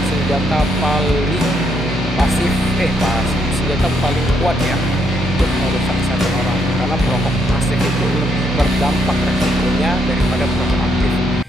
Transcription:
0.00 0.56 F#1 medium
0.00 1.90 B1 medium
0.00 1.86 F#2 medium
0.00 1.89 B2 loud
0.00 1.89 F#3 medium
0.00 1.88 D4 medium
0.59 1.36 G1 loud
0.59 2.19 B1 medium
0.59 2.18 F#2 medium
0.59 2.21 B2 medium
0.59 kick medium
0.59 open hi-hat medium
1.09 kick loud
1.39 2.15 A1 medium
1.39 snare loud
1.39 open hi-hat medium
1.88 2.18 B1 medium
1.88 2.18 F#2 medium
1.88 2.19 B2 medium
1.88 2.20 F#3 medium
1.88 2.20 D4 medium
2.18 2.96 B0 loud
2.18 5.10 B1 medium
2.18 5.06 F#2 medium
2.18 5.09 B2 medium
2.18 5.08 F#3 medium
2.18 5.07 D4 loud
2.18 kick loud
2.18 open hi-hat medium
2.99 3.76 D1 medium
2.99 snare loud
2.99 open hi-hat medium
3.79 4.56 E1 loud
3.79 5.38 B1 medium
3.79 5.38 F#2 medium
3.79 5.40 B2 medium
3.79 kick medium
3.79 open hi-hat medium
4.29 kick loud
4.59 5.35 F#1 loud
4.59 snare loud
4.59 open hi-hat medium
5.07 5.38 B1 medium
5.07 5.38 F#2 medium
5.07 5.39 B2 medium
5.07 5.40 F#3 medium
5.07 5.40 D4 medium
5.39 6.15 B0 loud
5.39 8.31 B1 medium
5.39 8.26 F#2 medium
5.39 8.30 B2 loud
5.39 8.29 F#3 loud
5.39 8.29 D4 medium
5.39 kick loud
5.39 open hi-hat medium
6.19 6.96 F#1 medium
6.19 snare loud
6.19 open hi-hat medium
6.99 7.75 G1 medium
6.99 8.59 B1 medium
6.99 8.58 F#2 medium
6.99 8.61 B2 medium
6.99 kick medium
6.99 open hi-hat medium
7.49 kick loud
7.79 8.55 A1 medium
7.79 snare loud
7.79 open hi-hat medium
8.29 8.59 B1 medium
8.29 8.58 F#2 medium
8.29 8.60 B2 medium
8.29 8.61 F#3 medium
8.29 8.61 D4 medium
8.59 9.36 B0 loud
8.59 11.43 B1 medium
8.59 11.43 F#2 loud
8.59 11.43 B2 loud
8.59 11.43 F#3 medium
8.59 11.43 D4 loud
8.59 kick loud
8.59 open hi-hat medium
9.39 10.15 D1 medium
9.39 snare loud
9.39 open hi-hat medium
10.20 10.96 E1 loud
10.20 11.43 B1 medium
10.20 11.43 F#2 medium
10.20 11.43 B2 medium
10.20 kick medium
10.20 open hi-hat medium
10.70 kick medium
11.00 11.43 F#1 medium
11.00 kick medium

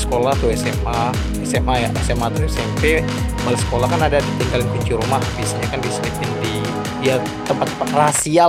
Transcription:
0.00 8.13 G#2 medium
0.00 8.13 D#3 medium
0.00 8.13 G#3 medium
0.00 8.13 B3 medium
0.00 8.13 D#4 medium
0.00 1.94 G#4 medium
0.00 8.13 B4 medium
0.00 8.13 D#5 medium
0.00 riser medium
0.00 shaker soft
0.12 closed hi-hat medium
0.23 closed hi-hat soft
0.32 kick medium
0.32 snare medium
0.32 closed hi-hat medium
0.53 closed hi-hat soft
0.56 closed hi-hat medium
0.59 closed hi-hat medium
0.64 snare soft
0.73 kick medium
0.73 closed hi-hat medium
0.93 snare medium
0.93 closed hi-hat medium
1.14 kick loud
1.14 snare medium
1.14 closed hi-hat medium
1.34 closed hi-hat medium
1.34 shaker medium
1.55 kick medium
1.55 closed hi-hat medium
1.75 snare medium
1.75 closed hi-hat medium
1.86 closed hi-hat soft
1.86 shaker medium
1.95 5.21 A#5 medium
1.95 kick loud
1.95 snare medium
1.95 closed hi-hat medium
2.16 closed hi-hat soft
2.19 closed hi-hat medium
2.23 closed hi-hat medium
2.36 kick loud
2.36 closed hi-hat medium
2.57 snare medium
2.57 closed hi-hat medium
2.77 kick loud
2.77 snare medium
2.77 closed hi-hat medium
2.88 shaker medium
2.97 closed hi-hat medium
3.08 snare medium
3.18 kick medium
3.18 closed hi-hat medium
3.29 shaker medium
3.38 snare medium
3.38 closed hi-hat medium
3.49 closed hi-hat soft
3.59 kick loud
3.59 snare medium
3.59 closed hi-hat medium
3.79 closed hi-hat soft
3.83 closed hi-hat medium
3.86 closed hi-hat medium
3.90 snare medium
3.99 kick loud
3.99 closed hi-hat medium
4.20 snare medium
4.20 closed hi-hat soft
4.40 kick medium
4.40 snare medium
4.40 closed hi-hat medium
4.61 closed hi-hat medium
4.61 shaker medium
4.81 kick medium
4.81 closed hi-hat medium
5.01 snare medium
5.01 closed hi-hat soft
5.12 closed hi-hat soft
5.12 shaker medium
5.22 8.13 G#4 medium
5.22 kick loud
5.22 snare medium
5.22 closed hi-hat medium
5.42 snare medium
5.42 closed hi-hat soft
5.46 closed hi-hat medium
5.49 closed hi-hat medium
5.63 kick loud
5.63 snare medium
5.63 closed hi-hat medium
5.83 snare medium
5.83 closed hi-hat medium
6.04 kick loud
6.04 snare medium
6.04 closed hi-hat medium
6.14 shaker medium
6.24 snare medium
6.24 closed hi-hat medium
6.44 kick medium
6.44 snare medium
6.44 closed hi-hat medium
6.55 shaker medium
6.65 snare medium
6.65 closed hi-hat soft
6.76 closed hi-hat soft
6.85 kick medium
6.85 snare medium
6.85 closed hi-hat medium
7.05 snare medium
7.05 closed hi-hat soft
7.09 closed hi-hat medium
7.12 closed hi-hat medium
7.26 kick loud
7.26 snare medium
7.26 closed hi-hat medium
7.46 snare medium
7.46 closed hi-hat medium
7.67 kick loud
7.67 snare medium
7.67 closed hi-hat medium
7.87 snare medium
7.87 closed hi-hat medium
7.87 shaker medium
8.08 kick loud
8.08 snare medium
8.08 closed hi-hat medium

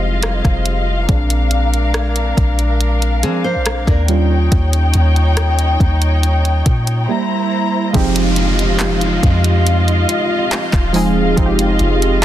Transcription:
0.00 0.42 F1 medium
0.00 1.11 G3 medium
0.00 1.08 G#3 medium
0.00 0.62 C4 medium
0.00 1.05 F4 medium
0.00 1.10 G4 medium
0.00 1.11 G#4 medium
0.00 0.61 C5 medium
0.00 1.05 D#5 medium
0.00 4.05 F5 medium
0.23 cross-stick loud
0.23 closed hi-hat medium
0.45 1.06 F1 loud
0.45 kick medium
0.45 cross-stick medium
0.45 closed hi-hat soft
0.66 closed hi-hat medium
1.08 2.33 A#1 loud
1.08 4.04 G#3 medium
1.08 4.05 C4 medium
1.08 4.06 D4 medium
1.08 4.05 D4 medium
1.08 4.06 A#4 medium
1.08 kick loud
1.08 closed hi-hat medium
1.30 closed hi-hat medium
1.51 closed hi-hat medium
1.74 closed hi-hat soft
1.94 cross-stick loud
1.94 closed hi-hat medium
2.16 closed hi-hat soft
2.37 3.25 A#1 loud
2.37 kick medium
2.37 closed hi-hat medium
2.59 closed hi-hat soft
2.81 closed hi-hat medium
3.02 closed hi-hat soft
3.23 3.57 F3 medium
3.23 3.44 C4 medium
3.23 3.43 G#4 medium
3.23 closed hi-hat medium
3.44 3.85 C5 medium
3.56 3.86 A#1 medium
3.66 cross-stick loud
3.66 closed hi-hat medium
3.87 4.49 D#2 loud
3.87 4.28 D4 medium
3.87 4.28 A#4 medium
3.87 kick medium
3.87 cross-stick medium
3.87 closed hi-hat soft
4.08 4.66 G3 medium
4.08 4.66 C#4 medium
4.08 7.06 D#4 medium
4.08 4.66 F4 medium
4.08 7.06 C#5 medium
4.08 7.06 G5 medium
4.08 closed hi-hat medium
4.52 4.93 D#2 loud
4.52 kick loud
4.52 closed hi-hat medium
4.73 closed hi-hat medium
4.94 5.77 D#2 loud
4.94 closed hi-hat medium
5.16 closed hi-hat soft
5.37 cross-stick loud
5.37 closed hi-hat medium
5.59 closed hi-hat medium
5.80 6.63 D#2 loud
5.80 kick medium
5.80 closed hi-hat medium
6.02 closed hi-hat soft
6.23 closed hi-hat medium
6.45 closed hi-hat soft
6.66 7.07 A#2 loud
6.66 kick medium
6.66 closed hi-hat medium
6.87 closed hi-hat medium
7.08 7.90 G3 medium
7.08 7.91 A#3 medium
7.08 7.93 E4 medium
7.08 7.91 E4 medium
7.08 7.93 C5 medium
7.08 7.93 A#5 medium
7.93 9.19 F1 loud
7.93 9.56 F3 medium
7.93 9.56 G#3 medium
7.93 9.57 C4 medium
7.93 9.57 D#4 medium
7.93 12.24 F4 medium
7.93 9.57 G4 loud
7.93 12.24 D#5 medium
7.93 12.24 F5 medium
7.93 kick loud
7.93 closed hi-hat medium
7.93 downlifter medium
8.16 closed hi-hat medium
8.36 closed hi-hat medium
8.59 closed hi-hat medium
8.80 clap loud
8.80 closed hi-hat medium
9.01 closed hi-hat medium
9.23 10.05 F2 loud
9.23 kick medium
9.23 closed hi-hat medium
9.44 closed hi-hat soft
9.67 closed hi-hat medium
9.88 closed hi-hat soft
10.09 closed hi-hat medium
10.51 clap loud
10.51 closed hi-hat medium
10.73 11.35 D#1 loud
10.73 kick medium
10.73 clap medium
10.73 closed hi-hat soft
10.93 11.34 F3 medium
10.93 11.35 G#3 medium
10.93 11.35 C4 medium
10.93 11.35 D#4 medium
10.93 11.36 G#4 loud
10.93 open hi-hat medium
11.36 11.78 F1 loud
11.36 12.24 F3 medium
11.36 12.24 G#3 medium
11.36 12.24 C4 medium
11.36 12.24 D#4 medium
11.36 11.45 F4 medium
11.36 kick loud
11.36 closed hi-hat medium
11.46 12.24 G4 medium
11.59 closed hi-hat medium
11.79 12.24 F1 loud
11.79 closed hi-hat medium
12.02 closed hi-hat medium

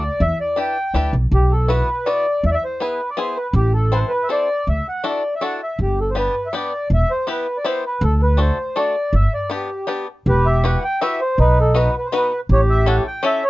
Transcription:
0.00 0.22 D5 medium
0.20 0.32 E2 medium
0.20 0.38 E5 loud
0.40 0.58 D5 medium
0.56 0.76 D4 medium
0.56 0.76 E4 soft
0.56 0.77 G4 soft
0.56 0.77 B4 medium
0.56 1.11 G5 medium
0.94 1.11 D2 medium
0.94 1.14 D4 medium
0.94 1.14 E4 medium
0.94 1.14 G4 medium
0.94 1.14 B4 medium
1.13 1.30 B1 medium
1.32 1.80 B1 medium
1.32 1.53 G4 medium
1.51 1.70 A4 medium
1.68 1.88 B3 medium
1.68 1.88 E4 soft
1.68 1.89 F#4 soft
1.68 2.07 B4 medium
1.68 1.89 B4 medium
2.06 2.25 B3 medium
2.06 2.26 E4 soft
2.06 2.26 F#4 soft
2.06 2.26 B4 medium
2.06 2.45 D5 medium
2.43 2.56 E2 medium
2.43 2.50 E5 medium
2.51 2.55 D5 medium
2.51 2.64 E5 loud
2.65 2.82 C5 medium
2.80 3.00 B3 medium
2.80 3.00 E4 soft
2.80 3.00 G#4 soft
2.80 3.10 B4 medium
2.80 3.00 B4 medium
3.10 3.19 D5 medium
3.17 3.36 B3 medium
3.17 3.37 E4 medium
3.17 3.37 G#4 medium
3.17 3.37 B4 medium
3.17 3.38 C5 medium
3.36 3.53 B4 medium
3.53 4.02 A1 loud
3.53 3.73 G4 medium
3.73 3.92 A4 medium
3.92 4.11 C4 medium
3.92 4.11 E4 soft
3.92 4.11 A4 medium
3.92 3.99 B4 medium
3.92 4.11 C5 medium
4.00 4.07 C5 medium
4.08 4.28 B4 medium
4.23 4.30 E5 medium
4.29 4.48 C4 medium
4.29 4.48 E4 soft
4.29 4.48 A4 medium
4.29 4.48 C5 medium
4.29 4.68 D5 loud
4.67 4.79 D2 medium
4.67 4.87 E5 medium
4.88 5.05 F#5 medium
5.04 5.22 D4 medium
5.04 5.23 E4 soft
5.04 5.22 F#4 soft
5.04 5.23 A4 medium
5.08 5.34 D5 medium
5.35 5.43 E5 medium
5.41 5.60 D4 medium
5.41 5.60 E4 soft
5.41 5.60 F#4 medium
5.41 5.60 A4 medium
5.41 5.61 F#5 medium
5.63 5.78 E5 medium
5.79 6.27 G1 medium
5.79 5.99 G4 medium
6.00 6.10 A4 medium
6.10 6.16 C5 medium
6.15 6.34 B3 medium
6.15 6.35 D4 soft
6.15 6.35 G4 soft
6.15 6.35 B4 medium
6.15 6.48 B4 medium
6.46 6.53 E5 medium
6.53 6.72 B3 medium
6.53 6.72 D4 soft
6.53 6.72 G4 soft
6.53 6.73 B4 medium
6.53 6.88 D5 medium
6.90 7.02 E1 medium
6.90 7.11 E5 medium
7.11 7.28 C5 medium
7.27 7.46 B3 medium
7.27 7.46 E4 medium
7.27 7.47 G4 medium
7.27 7.46 B4 medium
7.27 7.58 B4 medium
7.57 7.65 D5 medium
7.64 7.83 B3 medium
7.64 7.83 E4 medium
7.64 7.84 G4 medium
7.64 7.84 B4 medium
7.64 7.85 C5 medium
7.86 8.03 B4 medium
8.01 8.49 D2 loud
8.01 8.22 A4 medium
8.22 8.40 B4 medium
8.37 8.57 A3 medium
8.37 8.57 D4 medium
8.37 8.57 F#4 medium
8.37 8.57 A4 medium
8.37 8.78 C5 medium
8.76 8.94 A3 medium
8.76 8.95 D4 medium
8.76 8.95 F#4 medium
8.76 8.95 A4 medium
8.76 9.15 D5 medium
9.13 9.25 G1 medium
9.13 9.33 E5 medium
9.34 9.51 D5 medium
9.50 9.69 B3 medium
9.50 9.69 D4 soft
9.50 9.70 G4 soft
9.50 9.69 B4 medium
9.55 10.06 G4 medium
9.87 10.07 B3 soft
9.87 10.07 D4 medium
9.87 10.07 G4 medium
9.87 10.07 B4 medium
10.26 10.75 E1 medium
10.26 10.79 G4 medium
10.26 10.47 B4 medium
10.46 10.64 E5 medium
10.64 10.83 E4 medium
10.64 10.82 F#4 soft
10.64 10.83 G4 medium
10.64 10.83 B4 medium
10.64 10.84 F#5 medium
10.84 11.00 G5 medium
11.01 11.20 E4 medium
11.01 11.20 F#4 medium
11.01 11.20 G4 medium
11.01 11.21 B4 medium
11.01 11.20 E5 loud
11.21 11.39 C5 medium
11.38 11.86 B1 medium
11.38 11.91 D#4 medium
11.38 11.59 B4 loud
11.61 11.77 A4 medium
11.74 11.94 B3 medium
11.74 11.94 D#4 medium
11.74 11.94 F#4 soft
11.74 11.95 B4 medium
11.74 11.96 B4 medium
11.98 12.08 B4 medium
12.05 12.12 C5 medium
12.12 12.31 B3 medium
12.12 12.31 D#4 medium
12.12 12.32 F#4 medium
12.12 12.32 B4 medium
12.12 12.40 B4 medium
12.49 12.98 A1 medium
12.49 13.03 G4 medium
12.49 12.61 C#5 medium
12.70 12.86 E5 loud
12.86 13.05 C#4 medium
12.86 13.05 E4 medium
12.86 13.06 G4 medium
12.86 13.06 A4 medium
12.86 12.96 F#5 medium
13.07 13.25 G5 medium
13.23 13.42 C#4 medium
13.23 13.42 E4 medium
13.23 13.43 G4 medium
13.23 13.43 A4 medium
13.23 13.44 E5 loud
13.44 13.50 C#5 medium

